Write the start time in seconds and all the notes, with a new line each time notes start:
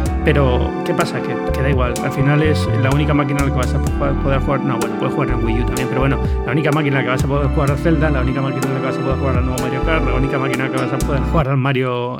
0.05 D2 D3 F#3 C4 E4 F#4 C5 F#5 A5 D6, kick, closed hi-hat
0.53 F#4
1.00 A3 C4 F#4 A4, cross-stick, closed hi-hat
1.48 D2 C5
1.73 kick
1.96 A3 C4 F#4 B5, closed hi-hat
2.20 D3
2.44 F#2
2.68 A2
2.91 D2 C4 D4, cross-stick, closed hi-hat
3.39 D2, closed hi-hat
3.63 closed hi-hat
3.86 E1 E3 G3 A3 D4 E4 F#4 G4 A5 D6, kick, closed hi-hat
4.82 A3 D4 G4, cross-stick, closed hi-hat
5.30 G1
5.77 A3 D4 G4 A4, muted fingered electric bass stroke, closed hi-hat
6.01 B1
6.24 G4, kick
6.72 D4, cross-stick, closed hi-hat
7.19 C2 C3 B3 D5 C6 E6, kick, closed hi-hat
7.67 C2 C3 E3 B3 D4 E4, kick, closed hi-hat
8.62 E3 B3 D4 G4, cross-stick, closed hi-hat
9.11 E2 D6
9.35 kick
9.58 E3 B3 D4 A4, muted fingered electric bass stroke, closed hi-hat
9.82 G1
10.05 G4
10.53 A3 D#4, cross-stick, closed hi-hat
10.77 B3
11.00 B1 B2 D#3 A3 C4 A4 B5 D#6, closed hi-hat